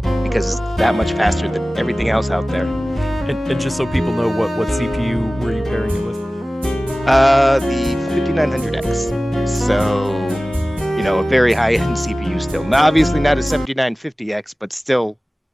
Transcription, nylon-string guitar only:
\new Staff \with { instrumentName = "Nylon-string guitar" } { \time 4/4 \key f \minor \tempo 4 = 123 << { <ges c' f'>4 r8 <ges c' f'>8 <ges c' f'>8 <ges c' f'>4 <f c' ees'>8~ | <f c' ees'>8 r8 <f c' ees'>4. r8 <f c' ees'>4 | <c' ees' aes'>4. <c' ees' aes'>4. <c' ees' aes'>8 <aes ees' g'>8~ | <aes ees' g'>4 r8 <aes ees' g'>4 <aes ees' g'>4 <g des' f'>8~ |
<g des' f'>8 <g des' f'>4. <g des' f'>8 r8 <g des' f'>4 | <g c' ees'>4 <g c' ees'>4. <g c' ees'>4. | <f c' ees'>4 <f c' ees'>4. <f c' ees'>4. | } \\ { aes,2 ees2 | des2 aes,2 | f2 c2 | f2 c2 |
ees2 bes,2 | aes,2 ees2 | des2 aes,2 | } >> }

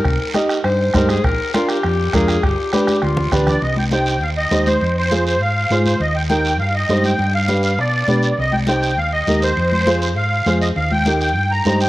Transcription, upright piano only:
\new Staff \with { instrumentName = "Upright piano" } { \time 4/4 \key c \minor \tempo 4 = 202 r4 <ees' g' ees''>8 r4. <ees' g' c''>8 r8 | r4 <d' f' bes'>8 r4. <d' f' bes'>8 r8 | r4 <d' g' b'>8 r4. <d' g' b'>8 r8 | r4 <ees' g' c''>8 r4. <ees' g' c''>8 r8 |
r4 <f' aes' c''>8 r4. <f' aes' c''>8 r8 | r4 <ees' g' bes'>8 r4. <ees' g' c''>8 r8 | r4 <d' g' b'>8 r4. <d' g' b'>8 r8 | r4 <ees' g' c''>8 r4. <ees' g' bes'>8 r8 |
r4 <f' aes' c''>8 r4. <f' aes' c''>8 r8 | r4 <ees' g' bes'>8 r4. <ees' g' c''>8 r8 | }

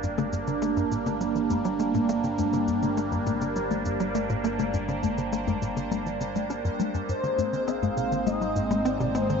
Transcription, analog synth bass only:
\new Staff \with { instrumentName = "Analog synth bass" } { \clef bass \time 4/4 \key g \phrygian \tempo 4 = 102 g,16 d16 g,16 d16 bes16 g,16 bes,16 d16 g16 f16 g,16 g16 bes16 bes,16 bes16 d16 | g,16 d16 g,16 d16 bes16 g,16 bes,16 d16 g16 f16 g,16 g16 bes16 bes,16 bes16 d16 | g,16 d16 g,16 d16 bes16 g,16 bes,16 d16 g16 f16 d16 g16 d'16 g,16 g16 g,16 | aes,16 ees16 aes,16 ees16 c'16 aes,16 c16 ees16 aes16 g16 aes,16 aes16 c'16 c16 c'16 ees16 | }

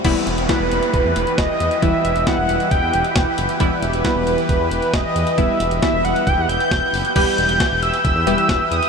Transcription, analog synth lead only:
\new Staff \with { instrumentName = "Analog synth lead" } { \time 4/4 \key e \minor \tempo 4 = 135 r4 b'4 b'4 dis''4 | e''4 fis''4 g''4. r8 | r4 b'4 b'4 dis''4 | e''4 e''8 fis''8 g''8 g'''4. |
g'''4. e'''8 e'''4. dis'''8 | }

